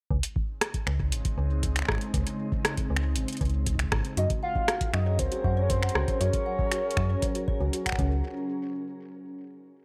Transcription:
0.11 0.20 C#2 medium
0.11 4.13 C#3 medium
0.11 4.13 G#3 medium
0.11 4.13 C4 medium
0.11 4.13 D#4 medium
0.11 kick medium
0.23 closed hi-hat medium
0.36 kick loud
0.61 finger snap medium
0.61 cross-stick loud
0.61 closed hi-hat medium
0.74 kick medium
0.74 closed hi-hat medium
0.87 1.14 C#2 medium
0.87 finger snap medium
1.00 kick medium
1.12 1.21 G#1 medium
1.12 closed hi-hat medium
1.25 kick loud
1.25 closed hi-hat soft
1.38 1.83 C#2 medium
1.63 kick medium
1.63 closed hi-hat medium
1.76 finger snap medium
1.76 closed hi-hat soft
1.79 finger snap medium
1.82 finger snap soft
1.85 1.98 G#1 medium
1.85 finger snap soft
1.85 kick medium
1.89 finger snap soft
1.89 cross-stick loud
1.92 finger snap soft
1.95 finger snap soft
1.98 finger snap soft
1.98 closed hi-hat soft
2.14 2.23 C#2 medium
2.14 kick loud
2.14 closed hi-hat medium
2.27 closed hi-hat medium
2.52 kick loud
2.65 finger snap medium
2.65 cross-stick loud
2.65 closed hi-hat medium
2.77 kick loud
2.77 closed hi-hat soft
2.90 3.17 C#2 medium
2.96 finger snap medium
3.16 3.25 G#1 medium
3.16 closed hi-hat medium
3.28 closed hi-hat soft
3.33 closed hi-hat soft
3.37 closed hi-hat soft
3.41 3.86 C#2 medium
3.41 kick loud
3.41 closed hi-hat soft
3.45 closed hi-hat soft
3.50 closed hi-hat soft
3.66 kick loud
3.66 closed hi-hat medium
3.75 kick medium
3.79 finger snap medium
3.79 closed hi-hat soft
3.83 kick medium
3.92 4.01 G#1 medium
3.92 finger snap medium
3.92 kick loud
3.92 cross-stick loud
4.05 closed hi-hat soft
4.17 4.27 F#2 medium
4.17 7.95 F#3 medium
4.17 7.95 C#4 medium
4.17 4.26 F#4 medium
4.17 7.95 G#4 medium
4.17 7.95 A#4 medium
4.17 4.29 D#5 loud
4.17 closed hi-hat medium
4.30 kick loud
4.30 closed hi-hat medium
4.43 4.90 F5 loud
4.43 4.52 F#5 medium
4.55 kick loud
4.68 4.74 F#4 medium
4.68 finger snap medium
4.68 cross-stick loud
4.68 closed hi-hat medium
4.81 kick loud
4.81 closed hi-hat medium
4.94 5.20 F#2 medium
4.94 5.21 D#5 medium
4.94 finger snap medium
5.06 5.12 C#5 medium
5.19 5.28 C#2 medium
5.19 5.28 C5 medium
5.19 5.62 C5 loud
5.19 kick loud
5.19 closed hi-hat medium
5.32 5.44 F#4 medium
5.32 closed hi-hat medium
5.44 5.90 F#2 medium
5.44 5.53 F#5 medium
5.44 kick loud
5.57 5.66 C#5 medium
5.63 5.71 C#5 medium
5.70 5.79 A#4 medium
5.70 6.22 C5 medium
5.70 kick loud
5.70 closed hi-hat medium
5.83 5.92 F#5 medium
5.83 finger snap medium
5.89 closed hi-hat medium
5.95 6.04 C#2 medium
5.95 6.04 F#4 medium
5.95 cross-stick loud
6.08 6.13 C#5 medium
6.08 kick loud
6.08 closed hi-hat soft
6.21 6.30 F#2 loud
6.21 6.30 F#4 medium
6.21 7.73 C#5 loud
6.21 closed hi-hat medium
6.33 kick loud
6.33 closed hi-hat medium
6.46 6.55 F#5 medium
6.59 kick loud
6.72 6.77 F#4 medium
6.72 finger snap medium
6.72 closed hi-hat medium
6.91 closed hi-hat soft
6.97 7.15 F#2 medium
6.97 finger snap medium
6.97 kick loud
7.10 7.15 C#5 medium
7.22 7.31 C5 medium
7.22 kick loud
7.22 closed hi-hat medium
7.35 7.47 F#4 medium
7.35 closed hi-hat soft
7.48 7.57 C#5 loud
7.48 kick loud
7.60 7.70 C#2 medium
7.60 7.72 F#4 medium
7.73 7.79 F#4 medium
7.73 closed hi-hat medium
7.86 7.91 F#5 medium
7.86 finger snap medium
7.86 kick soft
7.86 closed hi-hat soft
7.89 finger snap medium
7.89 kick medium
7.92 finger snap soft
7.96 8.22 C#2 loud
7.96 8.22 C#4 medium
7.96 finger snap soft
7.96 kick loud
7.96 closed hi-hat soft

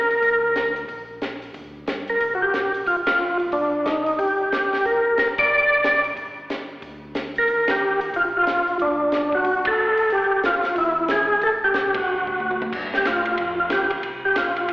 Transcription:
0.00 0.19 G1 medium
0.00 0.73 A#4 medium
0.11 open hi-hat soft
0.22 0.85 D2 medium
0.22 kick soft
0.22 open hi-hat soft
0.56 snare medium
0.56 closed hi-hat soft
0.76 open hi-hat soft
0.88 1.51 A#1 medium
0.88 kick soft
0.88 open hi-hat soft
1.22 snare medium
1.22 closed hi-hat soft
1.42 open hi-hat soft
1.54 1.85 D2 medium
1.54 kick soft
1.54 open hi-hat soft
1.87 2.18 G2 medium
1.87 snare medium
1.87 closed hi-hat medium
2.08 2.34 A#4 medium
2.08 open hi-hat soft
2.20 2.51 C2 medium
2.20 kick soft
2.20 open hi-hat soft
2.35 2.42 F#4 medium
2.42 2.72 G4 medium
2.52 2.83 A#1 medium
2.52 snare medium
2.52 closed hi-hat soft
2.74 open hi-hat soft
2.86 3.36 G1 medium
2.86 2.96 F4 medium
2.86 kick soft
2.86 open hi-hat soft
3.07 3.38 F4 medium
3.07 snare medium
3.07 ride medium
3.39 3.51 B1 medium
3.39 open hi-hat soft
3.52 4.15 C2 medium
3.52 3.87 D4 medium
3.52 kick soft
3.52 open hi-hat soft
3.85 4.19 D#4 medium
3.85 snare medium
3.85 closed hi-hat soft
4.06 open hi-hat soft
4.19 4.68 G1 medium
4.19 4.86 G4 medium
4.19 kick soft
4.19 open hi-hat soft
4.52 snare medium
4.52 closed hi-hat medium
4.72 4.78 G1 soft
4.72 snare soft
4.72 open hi-hat soft
4.85 5.15 G1 medium
4.85 5.18 A#4 medium
4.85 kick soft
4.85 open hi-hat soft
5.17 5.48 F#1 medium
5.17 5.28 A#4 medium
5.17 snare medium
5.17 closed hi-hat soft
5.38 6.00 D5 loud
5.38 kick medium
5.38 ride medium
5.50 6.13 A#1 medium
5.84 snare medium
5.84 closed hi-hat medium
6.04 open hi-hat soft
6.16 6.79 G1 medium
6.16 kick soft
6.16 open hi-hat soft
6.50 snare medium
6.50 closed hi-hat soft
6.82 7.44 D2 medium
6.82 kick soft
6.82 open hi-hat soft
7.15 snare medium
7.15 closed hi-hat medium
7.36 7.71 A#4 loud
7.36 open hi-hat soft
7.48 8.10 D#2 medium
7.48 kick soft
7.48 open hi-hat soft
7.68 8.00 G4 medium
7.68 snare medium
7.68 ride medium
8.01 open hi-hat soft
8.14 8.63 A#1 medium
8.14 8.25 F4 medium
8.14 kick soft
8.14 open hi-hat soft
8.37 8.78 F4 loud
8.47 snare medium
8.47 closed hi-hat medium
8.67 8.73 A#1 soft
8.67 open hi-hat soft
8.79 9.10 D2 medium
8.79 9.35 D4 medium
8.79 kick soft
8.79 open hi-hat soft
9.12 9.42 C2 medium
9.12 snare medium
9.12 closed hi-hat soft
9.32 9.67 F#4 loud
9.32 kick soft
9.44 9.94 A1 medium
9.44 kick soft
9.44 open hi-hat soft
9.65 10.13 A4 medium
9.65 kick medium
9.65 ride medium
9.97 10.04 A1 soft
9.97 open hi-hat soft
10.10 10.72 G1 medium
10.10 10.42 G4 medium
10.10 kick soft
10.10 open hi-hat soft
10.43 10.75 F4 medium
10.43 snare medium
10.43 closed hi-hat soft
10.63 snare soft
10.63 open hi-hat soft
10.76 11.38 E2 medium
10.76 11.11 E4 medium
10.76 kick soft
10.76 open hi-hat soft
11.08 11.44 G#4 medium
11.08 snare medium
11.08 closed hi-hat medium
11.41 11.72 A1 medium
11.41 11.52 A4 medium
11.41 kick soft
11.41 open hi-hat soft
11.64 11.97 G4 medium
11.74 12.04 C2 medium
11.74 snare medium
11.74 closed hi-hat soft
11.94 12.57 F#4 medium
11.94 kick medium
11.94 ride medium
12.06 12.69 D2 medium
12.27 kick soft
12.40 high tom soft
12.51 high tom medium
12.62 high tom medium
12.72 13.04 G2 medium
12.72 kick medium
12.72 crash medium
12.94 13.06 G4 medium
12.94 snare medium
13.05 13.37 A2 medium
13.05 13.55 F4 medium
13.05 kick soft
13.05 snare medium
13.05 hi-hat pedal soft
13.05 ride medium
13.25 ride soft
13.37 13.69 F2 medium
13.37 kick soft
13.37 ride medium
13.60 13.71 F4 medium
13.70 13.89 D2 medium
13.70 13.91 G4 medium
13.70 kick soft
13.70 snare medium
13.70 hi-hat pedal medium
13.70 ride medium
13.90 13.96 D2 soft
13.90 ride soft
14.03 14.35 C2 medium
14.03 kick soft
14.03 ride medium
14.25 14.36 G4 medium
14.35 14.67 B1 medium
14.35 14.73 F4 medium
14.35 kick soft
14.35 snare medium
14.35 hi-hat pedal soft
14.35 ride medium
14.56 ride soft
14.68 14.73 A#1 medium
14.68 kick soft
14.68 ride medium

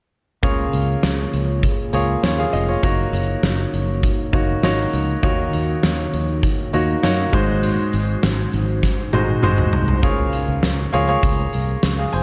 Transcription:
0.43 0.65 C#2 medium
0.43 1.29 C#3 medium
0.43 1.15 A#3 medium
0.43 7.29 A#3 medium
0.43 1.16 F4 medium
0.43 2.81 F4 medium
0.43 1.16 G#4 medium
0.43 2.81 G#4 medium
0.43 7.29 C#5 medium
0.43 1.16 C#5 medium
0.43 kick medium
0.43 closed hi-hat medium
0.73 0.95 C#2 medium
0.73 closed hi-hat medium
1.03 1.25 C#2 medium
1.03 snare medium
1.03 closed hi-hat medium
1.33 1.66 C#2 medium
1.33 closed hi-hat medium
1.63 kick medium
1.63 closed hi-hat medium
1.93 2.15 C#2 medium
1.93 2.11 A#3 medium
1.93 2.11 F4 medium
1.93 2.12 G#4 medium
1.93 2.12 C#5 medium
1.93 closed hi-hat medium
2.23 2.45 D#2 medium
2.23 2.38 F4 soft
2.23 2.38 C#5 medium
2.23 snare medium
2.23 closed hi-hat medium
2.38 2.53 G#4 medium
2.38 2.53 F5 medium
2.53 2.75 F1 medium
2.53 2.67 D#5 medium
2.53 closed hi-hat medium
2.68 2.97 F4 soft
2.68 2.82 C#5 medium
2.83 3.05 F#1 medium
2.83 3.55 A#3 medium
2.83 3.56 D#4 medium
2.83 9.99 D#4 medium
2.83 7.29 F#4 medium
2.83 3.56 F#4 medium
2.83 3.56 C#5 medium
2.83 kick medium
2.83 closed hi-hat medium
3.13 3.35 F#1 medium
3.13 closed hi-hat medium
3.43 3.65 F#1 medium
3.43 snare medium
3.43 closed hi-hat medium
3.73 4.06 F#1 medium
3.73 closed hi-hat medium
4.03 kick medium
4.03 closed hi-hat medium
4.33 4.55 F#1 medium
4.33 4.51 A#3 medium
4.33 4.51 D#4 medium
4.33 4.52 F#4 medium
4.33 4.52 C#5 medium
4.33 kick medium
4.33 closed hi-hat medium
4.63 4.85 G#1 medium
4.63 4.99 A#3 medium
4.63 5.00 D#4 medium
4.63 5.00 F#4 medium
4.63 5.00 C#5 medium
4.63 snare medium
4.63 closed hi-hat medium
4.93 5.15 C#2 medium
4.93 closed hi-hat medium
5.23 5.45 D#2 medium
5.23 6.09 D#3 medium
5.23 5.95 A#3 medium
5.23 5.96 D#4 medium
5.23 5.96 F#4 medium
5.23 5.96 C#5 medium
5.23 kick medium
5.23 closed hi-hat medium
5.53 5.75 D#2 medium
5.53 closed hi-hat medium
5.83 6.05 D#2 medium
5.83 snare medium
5.83 closed hi-hat medium
6.13 6.46 D#2 medium
6.13 closed hi-hat medium
6.43 kick medium
6.43 closed hi-hat medium
6.73 6.95 D#2 medium
6.73 6.91 A#3 medium
6.73 6.91 D#4 medium
6.73 6.92 F#4 medium
6.73 6.92 C#5 medium
6.73 closed hi-hat medium
7.03 7.25 F#2 medium
7.03 7.33 A#3 medium
7.03 7.32 D#4 medium
7.03 7.32 F#4 medium
7.03 7.34 C#5 medium
7.03 snare medium
7.03 closed hi-hat medium
7.33 7.76 G#1 medium
7.33 8.19 G#2 medium
7.33 8.29 G#3 medium
7.33 10.01 G#3 medium
7.33 8.29 D#4 medium
7.33 10.00 F#4 medium
7.33 8.29 F#4 medium
7.33 10.00 C5 medium
7.33 8.30 C5 medium
7.33 kick medium
7.33 closed hi-hat medium
7.63 closed hi-hat medium
7.93 8.15 G#1 medium
7.93 closed hi-hat medium
8.23 8.45 G#1 medium
8.23 snare medium
8.23 closed hi-hat medium
8.53 8.86 G#1 medium
8.53 closed hi-hat medium
8.83 kick medium
8.83 snare soft
9.13 9.35 G#1 medium
9.13 9.31 G#3 medium
9.13 9.31 D#4 medium
9.13 9.31 F#4 medium
9.13 9.32 C5 medium
9.13 high tom medium
9.43 9.65 G#1 medium
9.43 9.79 G#3 medium
9.43 9.79 D#4 medium
9.43 9.80 F#4 medium
9.43 9.80 C5 medium
9.43 mid tom medium
9.58 mid tom medium
9.73 9.95 C2 medium
9.73 floor tom medium
9.88 floor tom medium
10.03 10.25 C#2 medium
10.03 10.89 C#3 medium
10.03 10.57 A#3 medium
10.03 10.58 F4 medium
10.03 10.58 G#4 medium
10.03 10.58 C#5 medium
10.03 kick medium
10.03 closed hi-hat medium
10.33 closed hi-hat medium
10.48 10.59 C#2 medium
10.63 10.85 C#2 medium
10.63 snare medium
10.63 closed hi-hat medium
10.93 11.15 C#2 medium
10.93 11.02 A#3 medium
10.93 11.02 F4 medium
10.93 11.02 G#4 medium
10.93 11.03 C#5 medium
10.93 closed hi-hat medium
11.07 11.80 A#3 medium
11.07 11.81 F4 medium
11.07 11.53 G#4 medium
11.07 11.54 C#5 medium
11.23 11.45 C#2 medium
11.23 kick medium
11.23 closed hi-hat loud
11.53 11.75 C2 medium
11.53 closed hi-hat medium
11.83 12.05 C#2 medium
11.83 snare medium
11.83 closed hi-hat medium
11.98 12.13 G#4 soft
11.98 12.12 F5 medium
12.13 12.23 F1 medium
12.13 12.23 C5 medium
12.13 12.23 G#5 medium
12.13 closed hi-hat medium

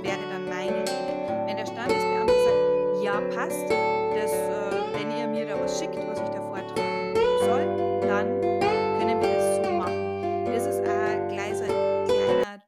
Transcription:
0.00 0.67 F#3 medium
0.05 2.48 D3 medium
0.05 1.66 F#4 medium
0.47 1.08 D4 soft
0.68 1.85 F#3 medium
0.68 0.86 A3 soft
0.86 2.50 C4 soft
1.08 3.16 D4 soft
1.28 2.47 A2 medium
1.67 1.89 F#4 soft
1.86 3.12 F#3 medium
1.86 2.28 A4 loud
2.28 3.70 B4 loud
2.48 4.91 D3 medium
3.13 4.31 F#3 medium
3.13 4.93 C4 soft
3.50 4.11 D4 medium
3.70 4.91 A2 medium
3.70 4.70 A4 loud
4.11 4.94 D4 soft
4.32 4.91 F#3 medium
4.71 5.74 A4 medium
4.94 7.36 D3 medium
4.94 5.35 D4 soft
5.36 5.96 D4 soft
5.54 6.77 F#3 medium
5.54 7.36 C4 soft
5.74 6.16 G4 medium
5.97 7.42 D4 soft
6.17 7.36 A2 medium
6.57 6.76 F#4 soft
6.76 7.36 F#3 medium
6.76 7.15 A4 loud
7.15 8.61 B4 loud
7.40 9.82 G2 medium
7.40 8.01 G3 medium
7.40 8.02 B3 medium
7.40 7.78 F4 soft
7.78 8.42 F4 soft
8.02 9.20 G3 medium
8.02 9.82 B3 soft
8.42 8.99 F4 soft
8.61 9.82 D3 medium
8.61 9.23 A4 loud
9.00 9.62 F4 soft
9.21 9.81 G3 medium
9.21 9.84 G4 loud
9.64 9.76 F4 medium
9.83 12.27 G2 medium
9.83 11.48 G4 medium
10.23 10.85 F4 soft
10.46 11.67 G3 medium
10.46 12.28 B3 soft
10.86 12.28 F4 soft
11.06 12.26 D3 medium
11.50 11.69 G4 soft
11.68 12.27 G3 medium
11.68 12.08 A4 loud
12.09 12.44 B4 loud
12.27 12.44 D3 medium
12.27 12.44 F#3 medium
12.27 12.44 C4 soft
12.27 12.44 F#4 medium

